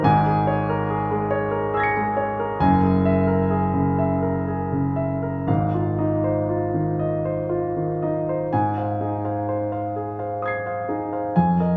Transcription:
0.03 2.55 G#1 medium
0.03 2.56 G#2 medium
0.03 0.38 G#5 medium
0.26 0.60 G#4 medium
0.47 0.81 C#5 medium
0.69 1.02 A#4 medium
0.90 1.23 G#4 medium
1.11 1.44 G#3 medium
1.31 1.64 C#5 medium
1.51 1.86 A#4 medium
1.74 2.08 G#4 medium
1.74 2.57 E6 soft
1.74 2.58 G#6 soft
1.80 2.60 A#6 soft
1.80 2.61 C#7 soft
1.97 2.31 G#3 medium
2.17 2.52 C#5 medium
2.40 2.61 A#4 medium
2.60 5.44 F#1 medium
2.60 5.45 F#2 medium
2.60 2.95 G#5 medium
2.83 3.18 G#4 soft
3.05 3.41 E5 medium
3.27 3.64 A#4 soft
3.50 3.88 G#4 medium
3.73 4.12 C#3 soft
3.99 4.38 E5 medium
4.22 4.62 A#4 soft
4.48 4.87 G#4 soft
4.72 5.12 C#3 soft
4.96 5.37 E5 soft
5.22 5.48 A#4 soft
5.47 8.48 G#1 soft
5.47 8.48 G#2 soft
5.47 5.89 F5 medium
5.74 6.14 F4 soft
5.99 6.39 D#4 soft
5.99 6.39 D#5 soft
6.24 6.64 C5 soft
6.49 6.89 F4 soft
6.74 7.14 D#3 soft
6.99 7.40 D#5 soft
7.25 7.65 C5 soft
7.49 7.91 F4 soft
7.76 8.18 D#3 soft
8.03 8.43 D#4 soft
8.03 8.43 D#5 soft
8.29 8.53 C5 soft
8.53 11.30 G#2 soft
8.53 8.91 G#5 medium
8.78 8.99 C5 soft
8.78 8.98 F5 soft
9.01 9.38 D#4 soft
9.01 9.38 G#4 soft
9.25 9.46 C5 soft
9.25 9.46 F5 soft
9.49 9.71 C5 soft
9.72 9.93 C5 soft
9.72 9.93 F5 soft
9.96 10.33 G#4 soft
10.19 10.40 C5 soft
10.19 10.39 F5 soft
10.42 10.65 C5 soft
10.42 11.30 D#6 soft
10.42 11.32 G#6 soft
10.48 11.33 C7 soft
10.66 10.86 C5 soft
10.66 10.86 F5 soft
10.88 11.25 D#4 soft
10.88 11.25 G#4 soft
11.13 11.33 C5 soft
11.13 11.33 F5 soft
11.36 11.76 F2 medium
11.36 11.73 G#5 medium
11.60 11.76 A#4 soft
11.60 11.76 D#5 soft

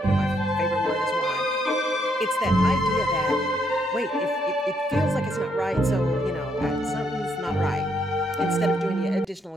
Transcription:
0.04 0.71 G1 soft
0.04 0.71 G2 medium
0.04 2.45 C5 medium
0.04 0.43 G5 medium
0.47 0.87 A5 medium
0.87 1.48 D#4 soft
0.87 1.48 A4 medium
0.87 1.28 C6 medium
1.27 1.68 D#6 medium
1.68 2.28 D#4 soft
1.68 2.29 A4 soft
1.68 2.08 D6 medium
2.08 3.71 C6 medium
2.48 3.13 F#1 medium
2.48 3.13 F#2 medium
2.48 2.88 A4 medium
2.89 4.12 C5 medium
3.30 3.92 D4 soft
3.30 3.92 A4 medium
3.70 4.12 A#5 medium
4.13 4.74 D4 soft
4.13 4.74 A4 soft
4.13 4.93 D5 medium
4.13 4.92 A5 medium
4.93 5.60 G1 soft
4.93 5.60 G2 medium
4.93 5.56 D4 soft
4.93 5.56 A#4 soft
4.93 5.35 C5 soft
5.35 5.77 A#4 soft
5.75 6.44 C2 soft
5.75 6.44 C3 soft
5.75 6.40 D#4 soft
5.75 6.60 A4 soft
5.75 6.39 A4 soft
5.75 6.15 C5 soft
6.18 6.60 D5 soft
6.59 7.31 D2 soft
6.59 7.31 D3 soft
6.59 7.26 D4 soft
6.59 7.26 A4 soft
6.59 7.47 A4 soft
6.59 7.48 F#5 soft
7.48 8.22 G1 soft
7.48 8.22 G2 soft
7.48 9.24 A#4 soft
7.48 9.24 G5 medium
8.39 8.82 F3 soft
8.39 9.08 D4 soft
8.39 9.08 A#4 soft
8.86 9.24 G3 soft

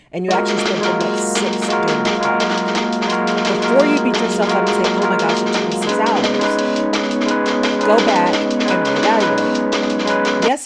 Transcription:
0.28 5.85 F#3 medium
0.28 0.79 G#3 medium
0.28 5.85 A#3 medium
0.28 0.81 F4 medium
0.28 0.82 F#4 medium
0.28 8.64 G#4 medium
0.28 5.85 F5 medium
0.28 closed hi-hat medium
0.33 0.82 A#4 medium
0.47 snare soft
0.47 closed hi-hat medium
0.57 snare soft
0.66 snare loud
0.66 closed hi-hat medium
0.75 snare soft
0.81 1.67 G#3 medium
0.81 1.68 F4 medium
0.81 1.69 F#4 medium
0.81 snare medium
0.81 closed hi-hat medium
0.85 1.69 A#4 medium
1.00 closed hi-hat medium
1.00 open hi-hat medium
1.17 closed hi-hat medium
1.35 snare loud
1.35 closed hi-hat medium
1.45 snare soft
1.53 closed hi-hat medium
1.61 snare soft
1.68 2.19 G#3 medium
1.68 2.20 F4 medium
1.68 2.21 F#4 medium
1.68 closed hi-hat medium
1.73 2.22 A#4 loud
1.88 snare soft
1.88 closed hi-hat medium
2.05 snare loud
2.05 closed hi-hat medium
2.14 closed hi-hat soft
2.20 3.06 G#3 medium
2.20 3.07 F4 medium
2.20 3.08 F#4 medium
2.20 closed hi-hat medium
2.25 3.09 A#4 medium
2.40 snare medium
2.40 closed hi-hat medium
2.49 snare medium
2.49 closed hi-hat medium
2.57 closed hi-hat medium
2.67 snare soft
2.75 snare loud
2.75 closed hi-hat medium
2.93 closed hi-hat medium
3.01 snare soft
3.08 3.59 G#3 medium
3.08 3.60 F4 medium
3.08 3.61 F#4 medium
3.08 closed hi-hat medium
3.12 3.61 A#4 medium
3.27 snare soft
3.27 closed hi-hat medium
3.37 snare soft
3.45 snare loud
3.45 closed hi-hat medium
3.53 snare soft
3.60 4.46 G#3 medium
3.60 4.47 F4 medium
3.60 4.48 F#4 medium
3.60 snare medium
3.60 closed hi-hat medium
3.65 4.49 A#4 medium
3.80 closed hi-hat medium
3.80 open hi-hat medium
3.97 closed hi-hat medium
4.14 snare loud
4.14 closed hi-hat medium
4.23 snare soft
4.32 closed hi-hat medium
4.41 snare soft
4.47 4.98 G#3 medium
4.47 4.99 F4 medium
4.47 5.00 F#4 medium
4.47 closed hi-hat medium
4.52 5.01 A#4 medium
4.66 snare medium
4.66 closed hi-hat medium
4.84 snare loud
4.84 closed hi-hat medium
4.94 closed hi-hat soft
4.99 5.85 G#3 medium
4.99 5.87 F4 medium
4.99 5.87 F#4 medium
4.99 closed hi-hat medium
5.04 5.88 A#4 medium
5.19 closed hi-hat medium
5.28 snare medium
5.37 closed hi-hat medium
5.46 snare soft
5.54 snare loud
5.54 closed hi-hat medium
5.72 closed hi-hat medium
5.81 snare soft
5.87 6.38 G#3 medium
5.87 10.49 B3 medium
5.87 6.39 C#4 medium
5.87 10.49 D#4 medium
5.87 6.40 D#4 medium
5.87 10.49 C#5 medium
5.87 closed hi-hat medium
5.91 6.41 B4 medium
6.06 snare soft
6.06 closed hi-hat medium
6.16 snare soft
6.24 snare loud
6.24 closed hi-hat medium
6.33 snare soft
6.39 7.25 G#3 medium
6.39 7.26 C#4 medium
6.39 7.27 D#4 medium
6.39 snare medium
6.39 closed hi-hat medium
6.44 7.28 B4 medium
6.58 closed hi-hat medium
6.58 open hi-hat medium
6.76 closed hi-hat medium
6.93 snare loud
6.93 closed hi-hat medium
7.03 snare soft
7.11 closed hi-hat medium
7.20 snare soft
7.26 7.77 G#3 medium
7.26 7.78 C#4 medium
7.26 7.79 D#4 medium
7.26 closed hi-hat medium
7.31 7.80 B4 medium
7.46 snare soft
7.46 closed hi-hat medium
7.63 snare loud
7.63 closed hi-hat medium
7.72 closed hi-hat soft
7.78 8.64 G#3 medium
7.78 8.66 C#4 medium
7.78 8.66 D#4 medium
7.78 closed hi-hat medium
7.83 8.67 B4 medium
7.98 snare medium
7.98 closed hi-hat medium
8.07 snare medium
8.07 closed hi-hat medium
8.15 closed hi-hat medium
8.25 snare soft
8.33 snare loud
8.33 closed hi-hat medium
8.50 closed hi-hat medium
8.59 snare medium
8.66 10.49 F#3 medium
8.66 9.17 G#3 medium
8.66 9.18 C#4 medium
8.66 9.19 D#4 medium
8.66 closed hi-hat medium
8.70 9.20 B4 loud
8.85 snare soft
8.85 closed hi-hat medium
8.95 snare soft
9.03 snare loud
9.03 closed hi-hat medium
9.12 snare soft
9.18 10.04 G#3 medium
9.18 10.05 C#4 medium
9.18 10.06 D#4 medium
9.18 snare medium
9.18 closed hi-hat medium
9.23 10.07 B4 medium
9.38 closed hi-hat medium
9.38 open hi-hat medium
9.55 closed hi-hat medium
9.72 snare loud
9.72 closed hi-hat medium
9.82 snare soft
9.90 closed hi-hat medium
9.98 snare soft
10.05 10.49 G#3 medium
10.05 10.49 C#4 medium
10.05 10.49 D#4 medium
10.05 closed hi-hat medium
10.10 10.49 B4 loud
10.25 snare soft
10.25 closed hi-hat medium
10.42 snare loud
10.42 closed hi-hat medium

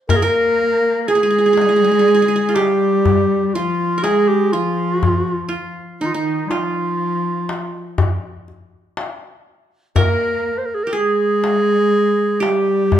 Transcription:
0.09 0.23 A#3 medium
0.09 0.18 A#4 loud
0.09 0.22 A#4 medium
0.09 darbuka dum medium
0.16 0.25 G#4 medium
0.22 1.09 A#3 medium
0.22 1.36 A#4 medium
0.22 1.01 A#4 loud
0.34 darbuka ka soft
1.01 1.09 A#4 medium
1.08 2.57 G#3 medium
1.08 2.57 G#4 loud
1.08 1.15 G#4 medium
1.08 darbuka ka soft
1.15 1.23 G#4 medium
1.23 1.30 G#4 medium
1.30 1.38 G#4 medium
1.38 1.46 G#4 medium
1.46 1.53 G#4 medium
1.53 1.61 G#4 medium
1.58 1.68 G#4 soft
1.58 darbuka tek medium
1.69 1.76 G#4 medium
1.76 1.84 G#4 soft
1.84 1.91 G#4 medium
1.91 1.99 G#4 soft
1.99 2.08 G#4 medium
2.08 2.14 G#4 medium
2.14 2.22 G#4 medium
2.22 2.28 G#4 medium
2.28 2.35 G#4 medium
2.36 2.62 G#4 medium
2.49 3.55 F4 medium
2.55 3.57 G3 medium
2.55 3.47 G4 medium
2.55 3.81 G4 medium
2.55 darbuka tek medium
3.05 darbuka dum medium
3.47 3.56 G4 medium
3.54 4.04 F3 medium
3.54 4.05 F4 medium
3.54 4.53 F4 medium
3.54 darbuka ka soft
3.98 5.11 A#4 medium
4.03 4.54 G#3 medium
4.03 4.30 G#4 medium
4.03 5.25 G#4 medium
4.03 darbuka tek medium
4.28 4.54 G4 medium
4.52 5.74 F3 medium
4.52 4.95 F4 medium
4.52 5.48 F4 medium
4.95 5.07 F#4 medium
5.03 darbuka dum medium
5.07 5.19 F4 medium
5.19 5.31 F#4 medium
5.28 5.73 F4 medium
5.28 darbuka ka soft
5.49 6.51 F4 medium
6.01 6.15 D#3 medium
6.01 6.14 D#4 medium
6.01 6.08 D#4 medium
6.01 darbuka ka soft
6.06 6.16 F4 medium
6.14 6.47 D#3 medium
6.14 7.59 D#4 medium
6.14 6.51 D#4 medium
6.46 6.54 G3 medium
6.50 7.99 F3 medium
6.50 7.98 F4 medium
6.50 7.95 F4 medium
6.50 darbuka tek medium
7.49 darbuka tek medium
7.98 darbuka dum loud
8.48 darbuka ka soft
8.97 darbuka tek medium
9.96 10.54 A#3 medium
9.96 11.09 A#4 medium
9.96 10.60 A#4 loud
9.96 darbuka dum loud
10.21 darbuka ka soft
10.58 10.67 C5 medium
10.66 10.76 A#4 medium
10.75 10.85 G#4 medium
10.84 10.99 G4 medium
10.84 10.94 A#4 medium
10.93 12.45 G#3 medium
10.93 12.46 G#4 medium
10.93 12.42 G#4 loud
11.44 darbuka tek medium
12.40 12.99 G3 medium
12.40 12.99 G4 medium
12.40 darbuka tek medium
12.92 darbuka dum medium

